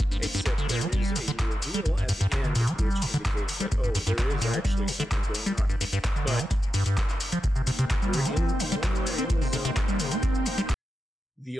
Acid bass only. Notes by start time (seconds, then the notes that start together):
0.11 G2
0.23 G2
0.35 G2
0.46 G2
0.58 D3
0.69 A#2
0.81 G3
0.93 G3
1.16 G2
1.28 D3
1.39 G2
1.74 G3
1.86 G2
1.98 G2
2.09 G2
2.21 G2
2.32 G2
2.44 D3
2.55 A#2
2.67 G3
2.79 G3
3.02 G2
3.14 D3
3.25 G2
3.60 G3
3.72 G2
3.84 G2
3.95 G2
4.07 G2
4.18 G2
4.30 D3
4.41 A#2
4.53 G3
4.65 G3
4.88 G2
5.00 D3
5.11 G2
5.46 G3
5.58 G2
5.69 G2
5.81 G2
5.93 G2
6.04 G2
6.16 D3
6.27 A#2
6.39 G3
6.51 G3
6.74 G2
6.86 G2
6.97 G3
7.32 F3
7.44 C3
7.56 C3
7.67 C3
7.79 C3
7.90 C3
8.02 G3
8.13 C3
8.25 C4
8.37 C4
8.60 C3
8.72 G3
8.83 C3
9.18 C4
9.30 C3
9.42 C3
9.53 C3
9.65 C3
9.76 C3
9.88 G3
9.99 C3
10.11 C4
10.23 C4
10.46 C3
10.58 G3
10.69 C3